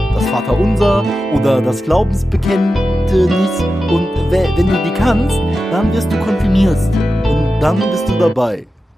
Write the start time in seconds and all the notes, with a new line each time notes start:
Already playing: A3 C4 E4 G4 C5
0.10 A1
0.18 A3 A4
0.22 C4 E4 G4
0.27 G4 B4
0.51 A1
0.81 A4
0.94 A2
1.04 A3 C4 E4
1.10 G4 C5
1.35 A2
1.91 E1
2.34 E1
2.45 G3 D4 E4
2.50 F#4 B4
2.75 E1 B4
3.18 E2
3.27 G3 D4 E4
3.31 F#4 C#5
3.59 E2 B4
3.82 B4
3.89 A4
4.16 E1
4.44 G4
4.58 E1
4.67 G3 D4
4.71 E4 G4 B4 F#5
4.99 E1
5.29 A4
5.42 E2
5.53 G3 D4 E4 F#4 C#5
5.83 E2
6.10 G3 D4 E4 F#4 B4
6.23 G3 D4 E4
6.28 F#4 B4
6.40 E1
6.82 A1
6.93 A3 C4 E4
6.98 G4 B4
7.24 A1 A4
7.67 A2
7.76 A3 C4 E4
7.81 G4 C5
8.08 A2 B4